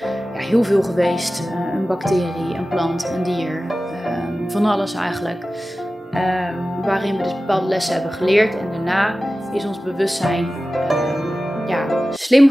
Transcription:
<<
  \new Staff \with { instrumentName = "Upright piano" } { \time 6/8 \key f \major \tempo 4. = 59 <c'' e''>4. <f'' a''>4. | <d'' g''>4 <d'' f''>8 <c'' e''>4 <bes' d''>8 | <d'' f''>2~ <d'' f''>8 r8 | <f'' a''>4 <e'' g''>8 <c'' f''>4 <c'' e''>8 |
<a' c''>4. <e'' g''>4 r8 | <d'' f''>8. <c'' e''>16 <bes' d''>4~ <bes' d''>16 <a' c''>16 <c'' e''>8 | }
  \new Staff \with { instrumentName = "Upright piano" } { \time 6/8 \key f \major <c, c' e'>8 c8 a8 c'8 e8 c'8 | f,8 c8 f4 c'4 | bes,8 f8 d'8 f'8 <a' e''>8 <f' f''>8 | f,8 c8 a8 c'8 e8 c'8 |
c,8 c8 a8 c'8 e'8 c'8 | f,8 c8 d8 f8 a8 f8 | }
>>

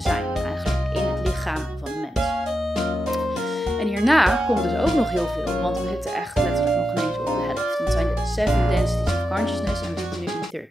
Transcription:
<<
  \new Staff \with { instrumentName = "Soprano saxophone" } { \time 7/8 \key ees \dorian \tempo 4 = 100 f''8 ees''8 ees''2 r8 | f''8 ees''4 c''8 bes'4 r8 | ges''8 f''4 ees''8 des''4 r8 | f''8 f''8 c''4 d''4 r8 |
f''8 ees''8 d''2 r8 | }
  \new Staff \with { instrumentName = "Twelve-string acoustic guitar" } { \time 7/8 \key ees \dorian c'4 f'8 ees'8 f'8 ges'8 aes'8 | des'4 f'8 ees'8 f'8 ges'8 aes'8 | des'4 f'8 ees'8 f'8 ges'8 aes'8 | d'4 f'8 ees'8 f'8 ges'8 aes'8 |
d4 f'8 ees'8 f'8 ges'8 aes'8 | }
  \new Staff \with { instrumentName = "Grand piano" } { \time 7/8 \key ees \dorian <aes c' ees' f'>8 r4 <aes c' ees' f'>8 r4. | r4 <ges bes des' f'>4 <ges bes des' f'>8 r4 | r8 <ges bes des' f'>8 r4 <ges bes des' f'>8 r4 | <aes c' d' f'>8 r4 <aes c' d' f'>8 r4. |
<aes c' d' f'>8 r4 <aes c' d' f'>8 r4. | }
  \new Staff \with { instrumentName = "Upright bass" } { \clef bass \time 7/8 \key ees \dorian f,4 c,2 r8 | ees,2 r8 ees,4 | ees,4 bes,,2 r8 | bes,,2 r8 bes,,4 |
bes,,4 f,2 r8 | }
  \new DrumStaff \with { instrumentName = "Drums" } \drummode { \time 7/8 <hh bd>8 <hh bd>8 <hh sn>8 <hh sn>8 <hh bd>8 hh8 hh8 | <hh bd>8 hh8 <hh sn>8 <hh sn>8 hh8 hh8 hh8 | <hh bd>8 hh8 <hh sn>8 <hh sn>8 hh8 hh8 <hh sn>8 | <hh bd>8 hh8 <hh sn>8 hh8 hh8 hh8 hh8 |
<hh bd>8 <hh bd>8 <hh sn>8 hh8 <bd sn>16 sn16 sn16 sn16 sn16 sn16 | }
>>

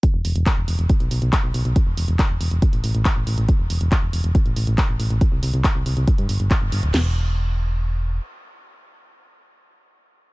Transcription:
<<
  \new Staff \with { instrumentName = "FM bass" } { \clef bass \time 4/4 \key g \major \tempo 4 = 139 r16 e,,16 e,,16 e,,16 r16 e,,16 e,,16 e,,16 r16 b,,16 b,,16 b,,16 r16 b,,16 b,,16 b,,16 | r16 e,,16 e,,16 e,,16 r16 e,,16 e,,16 e,,16 r16 a,,16 a,,16 a,,16 r16 a,,16 a,,16 a,,16 | r16 e,,16 e,,16 e,,16 r16 e,,16 e,,16 e,,16 r16 a,,16 a,,16 a,,16 r16 a,,16 a,,16 a,,16 | r16 c,16 c,16 c,16 r16 c,16 c,16 c,16 r16 g,16 g,,16 g,,16 r16 g,,16 g,,16 d,,16 |
e,,2. r4 | r1 | }
  \new DrumStaff \with { instrumentName = "Drums" } \drummode { \time 4/4 <hh bd>8 hho16 hh16 <hc hh bd>8 hho16 hh16 <hh bd>16 hh16 hho16 hh16 <hc hh bd>8 hho16 hh16 | <hh bd>8 hho16 hh16 <hc hh bd>8 hho16 hh16 <hh bd>16 hh16 hho16 hh16 <hc hh bd>8 hho16 hh16 | <hh bd>8 hho16 hh16 <hc hh bd>8 hho16 hh16 <hh bd>16 hh16 hho16 hh16 <hc hh bd>8 hho16 hh16 | <hh bd>8 hho16 hh16 <hc hh bd>8 hho16 hh16 <hh bd>16 hh16 hho16 hh16 <hc hh bd>8 hho16 hh16 |
<cymc sn>4 r4 r4 r4 | r4 r4 r4 r4 | }
>>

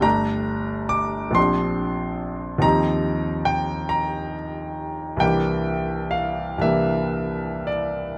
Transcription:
<<
  \new Staff \with { instrumentName = "Grand piano" } { \time 6/8 \key c \mixolydian \tempo 4. = 46 bes''4 d'''8 c'''4. | bes''4 g''8 bes''8 r4 | g''4 f''8 e''4 d''8 | }
  \new Staff \with { instrumentName = "Grand piano" } { \time 6/8 \key c \mixolydian <g,, g a d' g'>4. <bes,, f c' d' g'>4. | <ees, f c' ees' g'>2. | <c, e bes d' g'>4. <c, e bes d' g'>4. | }
>>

